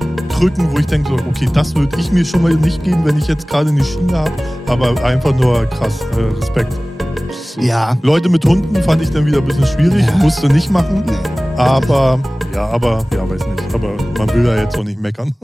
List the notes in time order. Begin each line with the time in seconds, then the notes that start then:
0.01 D#2 D#3 F#3 A#3 C#4 F4 A#4, high conga, low conga, shaker
0.18 cross-stick, shaker
0.30 C#2 D#4 A#4, kick, shaker
0.47 high conga
0.59 B3 G#4, shaker
0.76 D#2, cross-stick, high conga, shaker
0.88 kick, shaker
1.06 F2 B3 G#4, high conga
1.18 C#4 A#4, cross-stick, low conga, shaker
1.35 C#2, shaker
1.47 D#2 D#3 F#3 A#3 F4, kick, low conga, shaker
1.65 high conga
1.76 C#4 A#4, kick, shaker
1.93 D#2 D#3 F#3 A#3 B3 F4 G#4, cross-stick, high conga, shaker
2.05 kick, low conga, shaker
2.34 C#2 D#3 F#3 A#3 C#4 F4 A#4, cross-stick, high conga, low conga, shaker
2.51 cross-stick, shaker
2.63 D#2 D#4 A#4, kick, shaker
2.80 high conga
2.92 B3 G#4, shaker
3.09 cross-stick, high conga, shaker
3.21 kick, shaker
3.39 high conga
3.51 C#4 A#4, low conga, shaker
3.68 shaker
3.80 F#1 C#3 F#3 A#3 F4 A#4, kick, low conga, shaker
3.98 high conga
4.09 C#4 A#4, kick, shaker
4.26 F1 C#3 F#3 A#3 B3 F4 G#4, cross-stick, high conga, shaker
4.38 C#5, kick, low conga, shaker
4.67 F#1 C#3 F#3 A#3 C#4 F4 A#4, high conga, low conga, shaker
4.84 cross-stick, shaker
4.96 F1 C#4 A#4 D#5, kick, shaker
5.14 high conga
5.26 B3 G#4, shaker
5.42 F#1, cross-stick, high conga, shaker
5.54 C#5, kick, shaker
5.72 G#1 B3 G#4, high conga
5.84 C#4 A#4, cross-stick, low conga, shaker
6.01 F1 A#4, shaker
6.13 F#1 C#3 F#3 A#3 F4, kick, low conga, shaker
6.31 high conga
6.42 F4 C#5, kick, shaker
6.59 F#1 C#3 F#3 A#3 F4 F#4 D#5, cross-stick, high conga, shaker
6.71 kick, low conga, shaker
7.00 F1 C#3 F#3 A#3 F4 C#5, cross-stick, high conga, low conga, shaker
7.17 cross-stick, shaker
7.29 C#4 A#4
7.58 B3 G#4
8.17 C#4 A#4
8.46 D#2 D#3 F#3 A#3 F4 A#4, kick, low conga, shaker
8.64 high conga
8.75 C#4 A#4 C#5, kick, shaker
8.92 D#3 F#3 A#3 B3 F4 G#4, cross-stick, high conga, shaker
9.04 kick, low conga, shaker
9.33 C#2 D#3 F#3 A#3 C#4 F4 A#4, high conga, low conga, shaker
9.50 cross-stick, shaker
9.62 D#4 A#4 D#5, kick, shaker
9.79 high conga
9.91 D#2 B3 G#4, shaker
10.08 cross-stick, high conga, shaker
10.20 F5, kick, shaker
10.37 B3 G#4, high conga
10.50 C#2 C#4 A#4, cross-stick, low conga, shaker
10.66 shaker
10.78 D#2 D#3 F#3 A#3 F4 D#5, kick, low conga, shaker
10.97 high conga
11.07 C#4 A#4 C#5, kick, shaker
11.24 D#3 F#3 A#3 B3 F4 G#4, cross-stick, high conga, shaker
11.37 D#5, kick, low conga, shaker
11.66 D#3 F#3 A#3 C#4 F4 A#4, cross-stick, high conga, low conga, shaker
11.83 A#1, cross-stick, shaker
11.95 D#4 A#4, kick, shaker
12.13 high conga
12.24 A#1 B3 G#4, shaker
12.41 cross-stick, high conga, shaker
12.53 kick, shaker
12.71 high conga
12.82 F1 C#4 A#4, low conga, shaker
12.99 shaker
13.11 F#1 C#3 F#3 A#3 F4 A#4, kick, low conga, shaker
13.30 high conga
13.40 C#4 A#4 C#5, kick, shaker
13.57 C#3 F#3 A#3 B3 F4 G#4, cross-stick, high conga, shaker
13.70 kick, low conga, shaker
13.99 F1 C#3 F#3 A#3 C#4 F4 A#4, high conga, low conga, shaker
14.16 cross-stick, shaker
14.28 C#4 A#4 D#5, kick, shaker
14.45 high conga
14.57 F#1 B3 G#4, shaker
14.74 cross-stick, high conga, shaker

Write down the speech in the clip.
Krücken, wo ich denke so, okay, das würde ich mir schon mal nicht geben, wenn ich jetzt gerade eine Schiene habe, aber einfach nur krass, äh, Respekt. So. Ja. Leute mit Hunden fand ich dann wieder ein bisschen schwierig, Ja. musste nicht machen. Nee. Aber, ja, aber, ja, weiß nicht. Aber man will da jetzt auch nicht meckern.